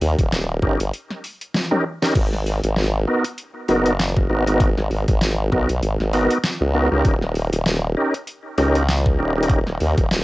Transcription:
0.01 D#2, open hi-hat
0.19 D#1, kick, closed hi-hat
0.32 snare, closed hi-hat
0.62 G1 C#4 D#4 G4 A#4, kick
0.80 G1, closed hi-hat
0.94 closed hi-hat
1.11 snare
1.24 open hi-hat
1.41 closed hi-hat
1.54 snare, closed hi-hat, high tom
1.71 C#4 D#4 G4 A#4, high tom
2.02 C#4 D#4 G4 A#4, snare, closed hi-hat
2.05 closed hi-hat
2.11 closed hi-hat
2.15 G#1, kick, closed hi-hat, crash
2.21 closed hi-hat
2.26 closed hi-hat
2.33 snare
2.46 open hi-hat
2.64 G#1, closed hi-hat
2.76 snare, closed hi-hat
3.07 B3 D#4 F#4 A#4
3.24 closed hi-hat
3.38 closed hi-hat
3.68 F#1 B3 D#4 F#4 A#4, open hi-hat
3.86 closed hi-hat
3.99 snare, closed hi-hat
4.16 kick
4.30 G#1 B3 D#4 F#4 A#4
4.47 B3 D#4 F#4 A#4, closed hi-hat
4.60 kick, closed hi-hat
4.78 G#1, snare
4.91 G#1, open hi-hat
5.08 G#1, kick, closed hi-hat
5.21 snare, closed hi-hat
5.52 B1 B3 D#4 F#4 A#4, kick
5.69 B1, closed hi-hat
5.83 G#1, closed hi-hat
6.00 G#1, snare
6.13 B3 D#4 F#4 A#4, open hi-hat
6.31 closed hi-hat
6.44 snare, closed hi-hat
6.61 C#2
6.74 B3 D#4 F#4 A#4
6.92 C#2 C#4 D#4 G4 A#4
7.05 D#1, kick, closed hi-hat
7.22 snare
7.35 open hi-hat
7.53 D#1, closed hi-hat
7.66 snare, closed hi-hat
7.97 C#4 D#4 G4 A#4
8.14 closed hi-hat
8.27 closed hi-hat
8.58 C#2 C#4 D#4 G4 A#4, open hi-hat
8.75 closed hi-hat
8.89 snare, closed hi-hat
9.06 kick
9.19 D#1 C#4 D#4 G4 A#4
9.36 C#4 D#4 G4 A#4
9.43 closed hi-hat
9.50 kick, closed hi-hat
9.67 D#1, snare
9.81 D#2, open hi-hat
9.98 D#1, kick, closed hi-hat
10.11 snare, closed hi-hat

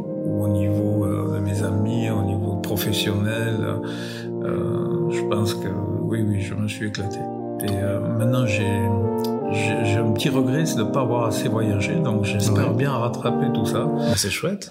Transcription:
0.02 D#3 G3 D#4 C5
1.17 A#4
1.55 E3 A#3 C#4 A4
1.97 G4
2.38 F3 A3 D#4 F4
2.81 G3 A4
3.27 A#2 F3 D4 A4
4.23 F3 F4 A#4
5.65 D#4
6.07 D4
6.53 C4
6.95 A#2 D4 G4
7.39 F4
7.81 D5
8.19 C5
8.59 A#3 A#4
9.00 A4
9.40 D3 A#3 D4 G4
9.82 F4
10.21 C3 C4 D#4
10.62 G3 A#3
10.98 A3
11.37 G3 A#3
11.73 C4
12.47 F3 D4
12.85 A3 C4
13.23 D3 A#3 G4
13.62 F4
13.98 A#3 D5

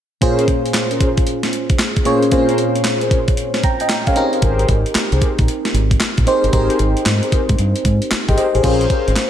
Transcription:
0.21 A#2 C#4 F4 G#4 A#4 C5, kick, closed hi-hat
0.39 closed hi-hat
0.48 kick, closed hi-hat
0.66 closed hi-hat
0.74 snare, clap, closed hi-hat
0.91 C#4 G#4 A#4 C5, closed hi-hat
1.00 kick, closed hi-hat
1.17 kick, closed hi-hat
1.27 closed hi-hat
1.43 snare, closed hi-hat
1.53 closed hi-hat
1.70 kick, closed hi-hat
1.79 snare, clap, closed hi-hat
1.96 kick, closed hi-hat
2.05 A#2 C#4 F4 G#4 A#4 C5 C#5, closed hi-hat
2.23 closed hi-hat
2.31 A#2 C4 C#4 F4 G#4 A#4 C5, kick, closed hi-hat
2.38 C#4
2.49 closed hi-hat
2.58 closed hi-hat
2.76 closed hi-hat
2.85 snare, clap, closed hi-hat
3.01 C#4 G#4 A#4 C5, closed hi-hat
3.11 kick, closed hi-hat
3.28 kick, closed hi-hat
3.37 closed hi-hat
3.54 snare, closed hi-hat
3.63 G5 A#5, kick, closed hi-hat
3.80 D#5 G5, closed hi-hat
3.89 snare, clap, closed hi-hat
4.07 C#4 G#4 A#4 C5 C#5 F5, kick, closed hi-hat
4.16 C4 D#4 G4 A#4, closed hi-hat
4.33 G4 G#4 A#4 C5, closed hi-hat
4.42 G#1 G4 G#4 A#4 C5, kick, closed hi-hat
4.59 closed hi-hat
4.68 G#1, kick, closed hi-hat
4.86 closed hi-hat
4.95 muted fingered electric bass stroke, snare, clap, closed hi-hat
5.12 C2 G4 G#4 A#4 C5, closed hi-hat
5.22 kick, closed hi-hat
5.39 A#1, kick, closed hi-hat
5.48 closed hi-hat
5.65 snare, closed hi-hat
5.74 G#1, closed hi-hat
5.91 kick, closed hi-hat
6.00 snare, clap, closed hi-hat
6.18 A#1, kick, closed hi-hat
6.27 C4 D#4 G4 G#4 A#4 C5, closed hi-hat
6.44 G1, closed hi-hat
6.53 G#1 C4 D#4 G4 G#4 A#4 C5, kick, closed hi-hat
6.70 closed hi-hat
6.79 G#1, closed hi-hat
6.97 closed hi-hat
7.06 G#2, snare, clap, closed hi-hat
7.23 G4 G#4 A#4 C5, closed hi-hat
7.32 muted fingered electric bass stroke, kick, closed hi-hat
7.49 G#2, kick, closed hi-hat
7.58 G2, closed hi-hat
7.76 closed hi-hat
7.85 G#2, kick, closed hi-hat
8.02 closed hi-hat
8.11 muted fingered electric bass stroke, snare, clap, closed hi-hat
8.28 G#1 G4 G#4 A#4 C5 D#5 G5, kick, closed hi-hat
8.38 C5 D#5, closed hi-hat
8.54 A1 G4 G#4 A#4 C5, closed hi-hat
8.63 A#1 C#4 F4 G#4 A#4 C5, kick, closed hi-hat, crash
8.81 closed hi-hat
8.90 C#4 G#4 A#4 C5, kick, closed hi-hat
9.08 G#1, closed hi-hat
9.16 snare, clap, closed hi-hat

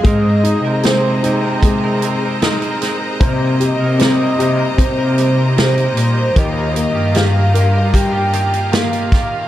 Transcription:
Already playing: G#4 C5
0.03 G#2 G#3 C4 D#4 A#4 D#5 A#5, kick, closed hi-hat
0.43 D#4, closed hi-hat
0.64 C3 C4 D#4 A#4
0.83 G#3 C4 D#4 A#4 C5, snare, closed hi-hat
1.23 G#3 C4 D#4, closed hi-hat
1.27 A#4
1.44 C4 D#4 A#4
1.63 G#3, kick, closed hi-hat
1.84 C4 D#4 A#4
2.02 G#3 C4 D#4 A#4, closed hi-hat
2.23 C4 D#4 A#4
2.42 G#3 C4 D#4 A#4, snare, closed hi-hat
2.62 C4 D#4 A#4, closed hi-hat
2.81 G#3 C4 D#4 A#4, snare, closed hi-hat
3.20 C3 G3 A#3 C4 D#4 G4 A#4, kick, closed hi-hat
3.60 G4, closed hi-hat
3.64 D#5
3.80 C3 A#3 D#4 A#4
3.99 C3 G3 A#3 C4 D#4 A#4, snare, closed hi-hat
4.04 D#5
4.38 C3 G3 A#3 D#4 G4 A#4, closed hi-hat
4.78 C3 C4 C5, kick, closed hi-hat
4.98 A#3 D#4 A#4
5.18 G3 A#3 D#4 A#4, closed hi-hat
5.38 A#3 D#4 A#4
5.57 C3 G3 A#3 D#4 G4 A#4 C5, snare, closed hi-hat
5.76 A#3 D#4 A#4, closed hi-hat
5.96 A#2 G3 A#3 D#4 A#4, closed hi-hat
6.35 D#2 D#3 A#3 F4 G4 D#5 F5, kick, closed hi-hat
6.75 A#3, closed hi-hat
6.95 G2 A#3 F4 G4
7.14 D#3 A#3 F4 G4 F5, snare, closed hi-hat
7.53 D#3 A#3 F4 G4 A#4, closed hi-hat
7.73 A#3 F4 G4
7.93 G4 G5, kick, closed hi-hat
8.13 A#3 F4 G4
8.33 D#3 A#3 F4 G4, closed hi-hat
8.52 A#3 F4 G4, closed hi-hat
8.72 D#3 A#3 F4 G4 F5, snare, closed hi-hat
8.91 A#3 F4 G4, closed hi-hat
9.12 D#3 A#3 F4 G4, kick, snare, closed hi-hat

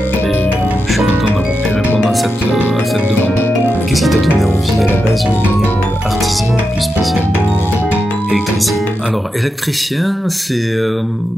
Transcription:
Already playing: C2 D4 D#4 A#4 C5
0.13 D#5, high bongo, high conga, high timbale, low timbale, short guiro, claves
0.22 D4 D#4 C5
0.32 B1 D#5, high bongo, high conga, short guiro
0.51 F#5, high bongo, high conga, high timbale, long guiro, claves
0.60 A3 C#4 D#4 G#4
0.69 B1, high bongo, high conga, high timbale
0.89 A#1, high bongo, low bongo, high conga, high timbale, low timbale, short guiro
0.98 A3 C#4 D#4 B4
1.08 high conga, high timbale, short guiro
1.26 D#5, high bongo, high conga, high timbale, long guiro, claves
1.36 C4 C#4 G#4
1.45 C#5, high bongo, high conga
1.64 D#5, high bongo, high conga, high timbale, low timbale, short guiro
1.74 C4 C#4 G#4
1.84 A#2 D#5, high bongo, high conga, low conga, high timbale, short guiro, claves
2.03 F5, high bongo, high conga, long guiro
2.12 C4 C#4 G#4
2.22 high bongo, high conga, high timbale
2.41 A#2, high bongo, low bongo, high conga, high timbale, low timbale, short guiro, claves
2.50 C4 C#4 G#4
2.60 high conga, high timbale, short guiro
2.79 D#5, high bongo, high conga, long guiro
2.88 C4 C#4 G#4
2.98 C#5, high bongo, high conga, high timbale
3.17 D#5, high bongo, high conga, high timbale, short guiro, claves
3.26 C4 C#4 A#4
3.35 A#2 D#5, high bongo, high conga, high timbale, short guiro
3.55 F5, high bongo, high conga, high timbale, long guiro, claves
3.63 C4 C#4 G#4
3.68 high bongo
3.74 F2, high conga, low timbale
3.81 low bongo
3.92 D#2, low bongo, high conga, low timbale, short guiro
4.02 C4 C#4 D#4
4.06 low bongo
4.12 high conga, low timbale, short guiro
4.19 low bongo
4.30 C#4 F4 F#4 G#4, high bongo, high conga, high timbale, long guiro, claves
4.50 high bongo, high conga
4.68 F5, high bongo, high conga, high timbale, low timbale, short guiro
4.77 C#4 F4 F#4 A#4
4.87 A#1 D5, high conga, low conga, high timbale, short guiro, claves
5.07 D#5, high bongo, high conga, long guiro
5.20 F#5
5.24 C#4 F4 F#4 A#4, high bongo, high conga, high timbale
5.34 A#5
5.44 F#1 C#6, high bongo, low bongo, high conga, high timbale, low timbale, short guiro, claves
5.62 C#4 F4 F#4 A#4 B5, high conga, high timbale, short guiro
5.82 A5, high bongo, high conga, long guiro
6.01 F#5, high bongo, high conga, high timbale
6.10 A3 E4 G#4
6.20 G#5, high bongo, high conga, high timbale, low timbale, short guiro, claves
6.39 B1 E5, high bongo, high conga, short guiro
6.48 A3 E4 A4
6.58 D#5, high bongo, high conga, high timbale, long guiro, claves
6.76 D#2 E5, high bongo, high conga, high timbale
6.96 E2 C4 D#4 A4 F#5, high bongo, low bongo, high conga, high timbale, low timbale, short guiro
7.15 G5, high conga, high timbale, short guiro
7.34 G#3 D#4 F#4 G#5, high bongo, high timbale, long guiro, claves
7.48 A#5
7.53 high bongo, high conga
7.61 G#5
7.72 F#5, high bongo, high conga, high timbale, low timbale, short guiro
7.81 G#3 D#4 G#4
7.91 G#2 A#5, high bongo, high conga, low conga, high timbale, short guiro, claves
8.10 B5, high bongo, high conga, long guiro
8.29 G#3 D#4 G#4, high bongo, high conga, high timbale
8.48 A2, high bongo, low bongo, high conga, high timbale, low timbale, short guiro, claves
8.66 G#3 D#4 G#4, high conga, high timbale, short guiro
8.86 high bongo, high conga, long guiro
9.05 high bongo, high conga, high timbale

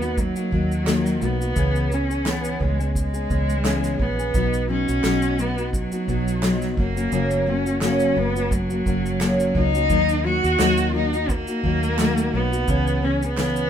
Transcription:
Already playing: D#2 B3
0.01 A#3 D#4 F#4, shaker
0.17 F#3, kick, shaker
0.36 A#3 D#4 F#4, shaker
0.51 D#2 F#3 A#3 D#4 F#4, kick
0.72 shaker
0.85 D#3 F#3 A#3 D#4 F#4, snare, clap, shaker
1.06 snare, shaker
1.20 B1 F#3 A#3 B3 D#4 F#4, shaker
1.40 A#3 D#4 F#4, shaker
1.56 C#2 C#3 E3 B3 C#4 G#4, kick, shaker
1.76 shaker
1.91 E3 B3 C#4 G#4, shaker
2.10 B3 C#4 G#4, shaker
2.25 C#3 E3 B3 C#4 G#4, snare, clap, shaker
2.44 shaker
2.60 C#2 E3 G#3 B3 C#4 G#4, kick
2.79 B3 C#4 G#4, shaker
2.95 G#3, kick, shaker
3.14 B3 C#4 G#4, shaker
3.29 C#2 E3 B3 C#4 G#4, kick, shaker
3.50 shaker
3.65 C#3 E3 B3 C#4 G#4, snare, clap, shaker
3.84 snare, shaker
3.99 A#1 E3 B3 C#4 G#4, kick
4.18 B3 C#4 G#4, shaker
4.34 B1 B2 F#3 B3 D#4 F#4, kick, shaker
4.53 shaker
4.68 F#3 B3 C#4 D#4 F#4
4.88 B1 B3 D#4 F#4, shaker
5.03 B1 B2 F#3 B3 D#4 F#4, snare, clap, shaker
5.22 shaker
5.38 F#3 B3 D#4 F#4, shaker
5.57 B3 D#4 F#4, shaker
5.73 F#3, kick, shaker
5.92 B3 D#4 F#4, shaker
6.08 B1 F#3 B3 D#4 F#4, kick, shaker
6.28 shaker
6.42 B2 F#3 B3 D#4 F#4, snare, clap, shaker
6.62 snare, shaker
6.77 F#1 F#3 A#3 C#4 F#4, kick
6.96 F#3 A#3 C#4 F#4, shaker
7.12 F#1 F#2 C#3 F#3 A#3 C#4 F#4, shaker
7.31 shaker
7.46 F#3 A#3 C#4 F#4
7.66 F#3 A#3 C#4 F#4, shaker
7.81 F#2 C#3 F#3 A#3 C#4 F#4, snare, clap, shaker
8.00 shaker
8.16 F#1 F#3 A#3 B3 C#4 F#4
8.35 F#3 A#3 C#4 F#4, shaker
8.51 F#3, kick, shaker
8.70 F#3 A#3 C#4 F#4, shaker
8.85 F#1 F#3 A#3 C#4 F#4, kick, shaker
9.06 shaker
9.20 F#2 C#3 F#3 A#3 C#4 F#4, snare, clap, shaker
9.40 shaker
9.55 C#2 F#3 A#3 C#4 D#4 F#4, kick
9.74 F#3 A#3 C#4 F#4, shaker
9.90 D#2 D#3 F#3 A#3 D#4 F#4, kick, shaker
10.09 shaker
10.24 F#3 A#3 D#4 F#4
10.43 D#2 A#3 D#4 F#4, shaker
10.59 D#2 D#3 F#3 A#3 D#4 F#4, snare, clap, shaker
10.78 shaker
10.94 F#3 A#3 D#4 F#4
11.13 A#3 D#4 F#4, shaker
11.29 A#3, kick, shaker
11.47 A#3 D#4 F#4, shaker
11.63 D#2 F#3 A#3 D#4 F#4, kick
11.83 shaker
11.98 D#3 F#3 A#3 D#4 F#4, snare, clap, shaker
12.18 shaker
12.33 B1 F#3 A#3 B3 D#4 F#4
12.52 A#3 D#4 F#4, shaker
12.68 C#2 C#3 E3 B3 C#4 G#4, kick, shaker
12.87 shaker
13.03 E3 B3 C#4 G#4
13.22 B3 C#4 G#4, shaker
13.37 C#3 E3 B3 C#4 G#4, snare, clap, shaker
13.56 shaker

